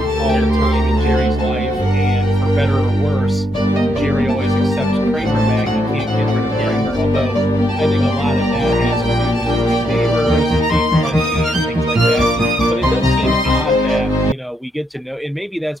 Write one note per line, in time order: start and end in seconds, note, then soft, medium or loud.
0.00 0.10 C2 soft
0.00 0.10 D#4 soft
0.00 0.50 A4 medium
0.00 0.10 C6 medium
0.09 1.77 D2 soft
0.09 1.78 D2 medium
0.09 0.92 G4 soft
0.09 0.92 A#4 soft
0.09 0.30 A5 medium
0.30 0.52 G5 medium
0.52 0.94 G4 soft
0.52 0.73 C6 medium
0.75 0.95 A#5 medium
0.95 1.38 F#4 soft
0.95 1.80 A4 soft
0.95 1.38 C5 soft
0.95 1.17 A5 medium
1.17 1.25 F#5 soft
1.38 1.81 F#4 soft
1.38 1.81 C5 soft
1.38 1.46 A5 soft
1.72 1.80 F#5 soft
1.81 3.31 G1 soft
1.81 3.30 G2 soft
1.81 2.24 D4 soft
1.81 3.33 A#4 soft
1.81 2.24 A#4 soft
1.81 2.24 F#5 medium
2.25 3.32 D4 soft
2.25 3.32 A#4 soft
2.25 3.11 G5 soft
3.54 3.92 G1 medium
3.54 3.92 G2 medium
3.54 3.75 G3 soft
3.54 3.74 D4 soft
3.54 3.74 A#4 soft
3.54 3.62 D5 medium
3.54 3.74 D5 soft
3.75 3.97 A#3 soft
3.75 3.97 G4 soft
3.75 3.95 A#4 soft
3.75 3.83 D#5 medium
3.96 4.34 G1 soft
3.96 4.34 G2 medium
3.96 4.18 G3 soft
3.96 4.18 D4 soft
3.96 4.18 A#4 soft
3.96 4.04 D5 medium
3.96 4.18 D5 soft
4.18 4.39 A#3 soft
4.18 4.40 G4 soft
4.18 4.37 A#4 soft
4.29 4.33 A5 medium
4.38 4.77 G1 soft
4.38 4.76 G2 soft
4.38 4.59 G3 soft
4.38 4.58 D4 soft
4.38 4.58 A#4 soft
4.38 4.58 D5 soft
4.38 4.70 G5 soft
4.60 4.81 A#3 soft
4.60 4.81 G4 soft
4.60 4.81 A#4 soft
4.71 4.81 A#5 medium
4.80 5.19 G1 soft
4.80 5.18 G2 soft
4.80 5.03 G3 soft
4.80 5.03 D4 soft
4.80 5.02 A#4 soft
4.80 5.03 D5 soft
4.80 4.88 A5 medium
5.03 5.24 A#3 soft
5.03 5.24 G4 soft
5.03 5.24 A#4 soft
5.14 5.24 G5 soft
5.22 5.61 A1 medium
5.22 5.60 A2 medium
5.22 5.43 F#3 soft
5.22 5.43 D4 soft
5.22 5.44 A4 soft
5.22 5.44 C5 soft
5.22 5.28 F#5 medium
5.35 5.55 A5 medium
5.44 5.66 A3 soft
5.44 5.66 C4 soft
5.44 5.67 F#4 soft
5.44 5.67 D5 soft
5.56 5.60 G5 medium
5.65 6.04 A1 soft
5.65 6.03 A2 medium
5.65 5.87 F#3 soft
5.65 5.87 D4 soft
5.65 5.88 A4 soft
5.65 5.88 C5 soft
5.65 5.74 F#5 medium
5.88 6.08 A3 soft
5.88 6.08 C4 soft
5.88 6.09 F#4 soft
5.88 6.10 D5 soft
6.00 6.03 G5 medium
6.08 6.45 A1 soft
6.08 6.45 A2 soft
6.08 6.28 F#3 soft
6.08 6.28 D4 soft
6.08 6.28 A4 soft
6.08 6.28 C5 soft
6.08 6.16 F#5 medium
6.28 6.51 A3 soft
6.28 6.50 C4 soft
6.28 6.52 F#4 soft
6.28 6.52 D5 soft
6.28 6.36 F#5 medium
6.49 6.87 A1 medium
6.49 6.88 A2 soft
6.49 6.72 F#3 soft
6.49 6.72 D4 soft
6.49 6.72 A4 soft
6.49 6.73 C5 soft
6.49 6.91 D5 medium
6.71 6.93 A3 soft
6.71 6.92 C4 soft
6.71 6.93 F#4 soft
6.71 6.93 D5 soft
6.92 7.30 G1 medium
6.92 7.30 G2 medium
6.92 7.13 G3 soft
6.92 7.13 D4 soft
6.92 7.13 A#4 soft
6.92 7.00 D5 medium
7.14 7.36 A#3 soft
7.14 7.35 G4 soft
7.14 7.35 D5 soft
7.14 7.22 D#5 medium
7.35 7.72 G1 soft
7.35 7.72 G2 medium
7.35 7.57 G3 soft
7.35 7.57 D4 soft
7.35 7.57 A#4 soft
7.35 7.43 D5 medium
7.57 7.78 A#3 soft
7.57 7.78 G4 soft
7.57 7.78 D5 soft
7.68 7.78 A5 medium
7.77 8.14 G1 medium
7.77 8.14 G2 medium
7.77 7.98 G3 soft
7.77 7.98 D4 soft
7.77 7.98 A#4 soft
7.77 8.09 G5 medium
7.99 8.20 A#3 soft
7.99 8.20 G4 soft
7.99 8.20 D5 soft
8.11 8.20 C6 medium
8.19 8.56 G1 soft
8.19 8.56 G2 medium
8.19 8.41 G3 soft
8.19 8.41 D4 soft
8.19 8.41 A#4 soft
8.19 8.51 A#5 medium
8.39 8.62 A#3 soft
8.39 8.61 G4 soft
8.39 8.61 D5 soft
8.52 8.62 A5 medium
8.60 8.97 A#1 medium
8.60 8.98 A#2 medium
8.60 8.81 G3 soft
8.60 8.81 D4 soft
8.60 8.81 A#4 soft
8.60 8.71 G5 medium
8.72 8.93 A#5 medium
8.82 9.03 A#3 soft
8.82 9.03 G4 soft
8.82 9.03 D5 soft
8.93 9.03 A5 medium
9.02 9.40 A#1 medium
9.02 9.40 A#2 medium
9.02 9.25 G3 soft
9.02 9.25 D4 soft
9.02 9.24 A#4 soft
9.02 9.33 G5 medium
9.24 9.46 A#3 soft
9.24 9.45 G4 soft
9.24 9.45 D5 soft
9.35 9.45 A5 medium
9.44 9.82 A#1 medium
9.44 9.81 A#2 medium
9.44 9.65 G3 soft
9.44 9.65 D4 soft
9.44 9.65 A#4 soft
9.44 9.64 G5 medium
9.66 9.87 A#3 soft
9.66 9.88 G4 soft
9.66 9.88 D5 soft
9.66 9.86 G5 medium
9.86 10.24 A#1 medium
9.86 10.24 A#2 medium
9.86 10.08 G3 soft
9.86 10.09 D4 soft
9.86 10.09 A#4 soft
9.86 10.28 D5 medium
10.08 10.29 A#3 soft
10.08 10.29 G4 soft
10.08 10.29 D5 soft
10.28 10.36 D#2 medium
10.28 10.37 D#3 medium
10.28 10.50 A#3 medium
10.28 10.49 D#4 medium
10.28 10.50 D#4 medium
10.28 10.49 A#4 medium
10.28 10.61 G5 medium
10.49 10.59 D#2 medium
10.49 10.57 D#3 medium
10.49 10.70 A#3 soft
10.49 10.70 D#4 soft
10.49 10.69 D#4 soft
10.49 10.70 A#4 soft
10.62 10.71 A#5 medium
10.71 10.80 D#2 medium
10.71 10.79 D#3 medium
10.71 10.91 A#3 soft
10.71 10.91 D#4 medium
10.71 10.91 D#4 soft
10.71 10.92 A#4 soft
10.71 11.02 C6 medium
10.92 11.00 D#2 soft
10.92 11.00 D#3 medium
10.92 11.12 A#3 soft
10.92 11.12 D#4 soft
10.92 11.12 A#4 soft
11.04 11.07 D6 medium
11.11 11.21 D#2 medium
11.11 11.19 D#3 medium
11.11 11.33 A#3 medium
11.11 11.33 D#4 medium
11.11 11.34 A#4 medium
11.11 11.44 D#6 medium
11.33 11.43 D#2 medium
11.33 11.41 D#3 medium
11.33 11.53 A#3 soft
11.33 11.54 D#4 soft
11.33 11.55 D#4 soft
11.33 11.55 A#4 soft
11.45 11.55 F6 medium
11.54 11.64 D#2 medium
11.54 11.62 D#3 medium
11.54 11.75 A#3 soft
11.54 11.76 D#4 soft
11.54 11.76 A#4 soft
11.54 11.62 G6 medium
11.74 11.85 D#2 medium
11.74 11.82 D#3 soft
11.74 11.97 A#3 soft
11.74 11.97 D#4 soft
11.74 11.97 A#4 soft
11.87 11.97 D#6 medium
11.96 12.06 A#1 medium
11.96 12.04 A#2 medium
11.96 12.18 A#3 medium
11.96 12.18 D4 medium
11.96 12.18 F4 medium
11.96 12.17 A#4 medium
11.96 12.17 F6 medium
12.17 12.26 A#1 medium
12.17 12.26 A#2 medium
12.17 12.39 A#3 soft
12.17 12.38 D4 medium
12.17 12.39 F4 soft
12.17 12.39 A#4 soft
12.17 12.38 D6 medium
12.39 12.47 A#1 medium
12.39 12.47 A#2 medium
12.39 12.60 A#3 medium
12.39 12.60 D4 medium
12.39 12.59 F4 soft
12.39 12.59 A#4 soft
12.39 12.59 D#6 medium
12.60 12.68 A#1 medium
12.60 12.68 A#2 medium
12.60 12.81 A#3 soft
12.60 12.81 D4 soft
12.60 12.81 F4 soft
12.60 12.81 A#4 soft
12.60 12.68 D6 medium
12.81 12.90 C2 medium
12.81 12.89 C3 medium
12.81 13.02 G3 medium
12.81 13.03 C4 medium
12.81 13.02 D#4 medium
12.81 13.02 D#5 medium
12.81 12.90 C6 medium
13.02 13.11 C2 medium
13.02 13.10 C3 medium
13.02 13.23 G3 soft
13.02 13.23 C4 soft
13.02 13.23 D#4 soft
13.02 13.23 D#5 soft
13.02 13.23 A#5 medium
13.22 13.32 C2 medium
13.22 13.30 C3 medium
13.22 13.44 G3 soft
13.22 13.44 C4 soft
13.22 13.45 D#4 soft
13.22 13.45 D#5 medium
13.22 13.65 C6 medium
13.45 13.53 C2 medium
13.45 13.53 C3 medium
13.45 13.66 G3 soft
13.45 13.66 C4 soft
13.45 13.66 D#4 soft
13.45 13.66 D#5 soft
13.66 14.32 G#1 medium
13.66 14.32 G#2 medium
13.66 14.07 G#3 medium
13.66 14.07 C4 medium
13.66 14.06 D#4 medium
13.66 13.87 C5 medium
13.66 14.06 C5 medium
13.87 13.95 D5 medium
14.09 14.32 G#3 medium
14.09 14.32 C4 medium
14.09 14.32 D#4 soft
14.09 14.32 C5 medium
14.09 14.32 C5 soft